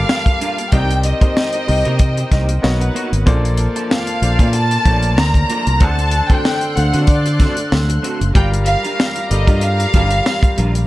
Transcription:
Already playing: grand piano G3 G4 A4 A#4 F5, string section F4 A5 D6, violin section F5
0.09 muted clean electric guitar stroke, snare
0.26 muted clean electric guitar stroke, kick, closed hi-hat
0.41 clean electric guitar A#3 D4 F4 A#4, closed hi-hat
0.58 muted clean electric guitar stroke, closed hi-hat
0.72 fingered electric bass C2, clean electric guitar A#3 D#4 G4 A#4, grand piano C4 G4 A#4 D5 D#5, string section D#4 C5 G5, violin section G5, kick, closed hi-hat
0.90 muted clean electric guitar stroke, closed hi-hat
1.03 violin section D#5, muted clean electric guitar stroke, closed hi-hat
1.21 clean electric guitar A#3 D#4 G4 A#4, grand piano C4 G4 A#4 C5 D#5, kick, closed hi-hat
1.36 muted clean electric guitar stroke, snare
1.53 muted clean electric guitar stroke, closed hi-hat
1.67 fingered electric bass C2, grand piano C4 G4 A#4 C5 D#5, open hi-hat
1.85 fingered electric bass C3, clean electric guitar A#3 D#4 G4 A#4, closed hi-hat
1.99 muted clean electric guitar stroke, kick, closed hi-hat
2.17 muted clean electric guitar stroke, closed hi-hat
2.31 fingered electric bass C2, clean electric guitar A#3 D#4 G4 A#4, kick, snare, closed hi-hat
2.49 muted clean electric guitar stroke, closed hi-hat
2.62 fingered electric bass B1, grand piano B3 F#4 A#4 C#5 D#5, string section D#4 B4 F#5, snare
2.80 muted clean electric guitar stroke, closed hi-hat
2.95 clean electric guitar A#3 D#4 F#4 A#4, closed hi-hat
3.12 fingered electric bass G#1, muted clean electric guitar stroke, closed hi-hat
3.26 fingered electric bass A#1, clean electric guitar F3 A#3 D4 A4, grand piano A#3 F4 A4 C5 D5, string section F4 D5 A5, kick, closed hi-hat
3.44 muted clean electric guitar stroke, closed hi-hat
3.57 muted clean electric guitar stroke, closed hi-hat
3.75 clean electric guitar F3 A#3 D4 A4, closed hi-hat
3.90 violin section F5, muted clean electric guitar stroke, snare
4.07 muted clean electric guitar stroke, closed hi-hat
4.22 fingered electric bass A#1, grand piano A#3 F4 A4 C5 D5, closed hi-hat
4.39 fingered electric bass A#2, clean electric guitar F3 A#3 D4 A4, grand piano A#3 F4 A4 C5 D5, kick, closed hi-hat
4.53 violin section A5, muted clean electric guitar stroke, closed hi-hat
4.71 muted clean electric guitar stroke, closed hi-hat
4.85 fingered electric bass A#1, clean electric guitar F3 A#3 D4 A4, grand piano A3 A#3 F4 C5 C#5, kick, closed hi-hat
4.93 grand piano D5
5.03 muted clean electric guitar stroke, closed hi-hat
5.18 fingered electric bass D2, violin section A#5, muted clean electric guitar stroke, snare
5.34 muted clean electric guitar stroke, kick, closed hi-hat
5.49 clean electric guitar F3 A#3 D4 A4, closed hi-hat
5.67 fingered electric bass C2, muted clean electric guitar stroke, closed hi-hat
5.80 fingered electric bass D2, grand piano D3 D4 A4 C5 F#5, clean electric guitar A3 C4 F#4 A4, string section A4 C6 F#6, violin section A5, kick, closed hi-hat
5.98 muted clean electric guitar stroke, closed hi-hat
6.11 muted clean electric guitar stroke, closed hi-hat
6.29 grand piano D3 D4 A4 C5 A5, clean electric guitar A3 C4 F#4 A4, violin section G5, kick, closed hi-hat
6.44 muted clean electric guitar stroke, snare
6.61 muted clean electric guitar stroke, closed hi-hat
6.75 fingered electric bass D2, grand piano D3 D4 A4 C5 F5, violin section F#5, closed hi-hat
6.83 grand piano F#5
6.93 fingered electric bass D3, clean electric guitar A3 C4 F#4 A4, closed hi-hat
7.07 violin section D5, muted clean electric guitar stroke, kick, closed hi-hat
7.25 muted clean electric guitar stroke, closed hi-hat
7.39 clean electric guitar A3 C4 F#4 A4, kick, snare, closed hi-hat
7.57 muted clean electric guitar stroke, closed hi-hat
7.72 fingered electric bass D2, snare
7.88 muted clean electric guitar stroke, closed hi-hat
8.02 clean electric guitar A3 C4 F#4 A4, closed hi-hat
8.20 fingered electric bass F#1, muted clean electric guitar stroke, closed hi-hat
8.34 fingered electric bass G1, clean electric guitar G3 D4 F4 A#4, grand piano G3 F4 G4 A#4 F5, string section G4 F5 A#5, violin section G5, kick, closed hi-hat
8.51 muted clean electric guitar stroke, closed hi-hat
8.66 violin section F5, muted clean electric guitar stroke, closed hi-hat
8.83 clean electric guitar G3 D4 F4 A#4, closed hi-hat
8.98 muted clean electric guitar stroke, snare
9.15 muted clean electric guitar stroke, closed hi-hat
9.30 fingered electric bass G1, grand piano G3 G4 A4 A#4 F5, violin section D#5, closed hi-hat
9.47 fingered electric bass G2, grand piano G3 F4 G4 A#4 F5, clean electric guitar G3 D4 F4 A#4, kick, closed hi-hat
9.61 violin section F5, muted clean electric guitar stroke, closed hi-hat
9.80 muted clean electric guitar stroke, closed hi-hat
9.93 fingered electric bass G1, clean electric guitar G3 D4 F4 A#4, grand piano G3 F4 G4 A#4 F5, kick, closed hi-hat
10.11 muted clean electric guitar stroke, closed hi-hat
10.26 muted clean electric guitar stroke, snare
10.42 muted clean electric guitar stroke, muted fingered electric bass stroke, kick, closed hi-hat
10.57 fingered electric bass A#1, clean electric guitar G3 D4 F4 A#4, closed hi-hat
10.74 muted clean electric guitar stroke, closed hi-hat

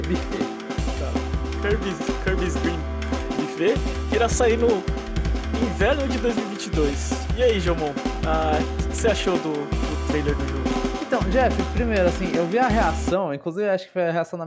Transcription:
Already playing: sub bass D2, ambient pad A3 C4 E4 G4
0.04 ride
0.14 snare
0.22 sub bass E1, ride
0.31 snare
0.41 snare, ride
0.60 ride
0.70 snare
0.78 sub bass A1, kick, open hi-hat
0.87 snare
0.96 sub bass D2, ride
1.06 ambient pad A3 C4 E4 G4
1.15 snare, ride
1.33 kick, ride
1.44 snare
1.52 ride
1.62 ride
1.70 kick, ride
1.81 snare
1.91 ride
2.00 snare
2.07 sub bass G1, snare, ride
2.27 sub bass A1, kick, ride
2.37 snare
2.46 sub bass D2, ride
2.55 ambient pad A3 C4 E4 G4, snare
2.64 snare, ride
3.02 ride
3.12 snare
3.20 sub bass E1, ride
3.30 snare
3.38 snare, ride
3.57 ride
3.67 snare
3.76 sub bass A1, kick, open hi-hat
3.86 snare
3.94 sub bass D2, ride
4.04 ambient pad A3 C4 E4 G4
4.12 snare, ride
4.31 kick, ride
4.42 snare
4.50 ride
4.60 ride
4.68 snare, ride
4.88 kick, ride
4.97 snare
5.06 sub bass E1, ride
5.16 sub bass E1, kick, ride
5.25 sub bass A1, kick, ride
5.34 snare
5.43 sub bass D2, ride
5.53 ambient pad A3 C4 E4 G4, snare
5.62 snare, ride
5.80 kick, ride
5.91 snare
6.00 ride
6.10 snare
6.17 sub bass E1, ride
6.29 snare
6.37 snare, ride
6.55 ride
6.73 sub bass A1, kick, open hi-hat
6.84 snare
6.93 sub bass D2, ride
7.02 ambient pad A3 C4 E4 G4
7.11 snare, ride
7.29 kick, ride
7.41 snare
7.49 ride
7.59 ride
7.67 kick, ride
7.77 snare
7.86 ride
7.96 snare
8.05 sub bass G1, snare, ride
8.23 sub bass A1, kick, ride
8.33 snare
8.42 sub bass D2, ride
8.52 ambient pad A3 C4 E4 G4, snare
8.60 snare, ride
8.79 kick, ride
8.90 snare
8.98 ride
9.07 snare
9.16 sub bass E1, ride
9.26 snare
9.35 snare, ride
9.54 ride
9.72 sub bass A1, kick, open hi-hat
9.83 snare
9.91 sub bass D2, ride
10.10 snare, ride
10.28 kick, ride
10.39 snare
10.48 ride
10.56 ride
10.65 sub bass E1, snare, ride
10.70 snare, ride
10.75 snare, ride
10.84 sub bass G1, snare, ride
10.94 snare
11.02 ride
11.13 snare
11.21 sub bass A1, kick, ride
11.31 snare
11.40 sub bass D2, ride
11.50 ambient pad A3 C4 E4 G4, snare
11.59 snare, ride
11.77 kick, ride
11.96 ride
12.06 snare
12.14 sub bass E1, ride
12.24 snare
12.34 snare, ride
12.52 ride
12.62 snare
12.70 sub bass A1, kick, open hi-hat
12.81 snare
12.89 sub bass D2, ride
12.99 ambient pad A3 C4 E4 G4
13.08 snare, ride

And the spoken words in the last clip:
é buffet. Tá. Kirby's, Kirby's Dream Buffet, que irá sair no inverno de 2022. E aí, Jomon? O ah, que, que você achou do, do trailer do jogo? Então, Jeff, primeiro, assim, eu vi a reação, inclusive acho que foi a reação da